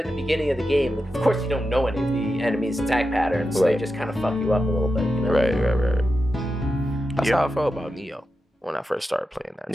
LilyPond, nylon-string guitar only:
\new Staff \with { instrumentName = "Nylon-string guitar" } { \time 4/4 \key a \major \tempo 4 = 110 << { <e' a' b'>8 r8 <e' a' b'>8 r8 <d' a' cis''>4. <cis' gis' b'>8~ | <cis' gis' b'>4 <cis' gis' b'>4 <g cis' fis'>4. <a dis'>8~ | <a dis'>4 <a c' dis'>4 <g d' fis'>4 r8 <gis b e'>8~ | <gis b e'>4 <gis b e'>4 <fis cis' e'>4. <fis cis' e'>8 | } \\ { fis2 b2 | a2 a,2 | b,2 b,2 | cis2 a,2 | } >> }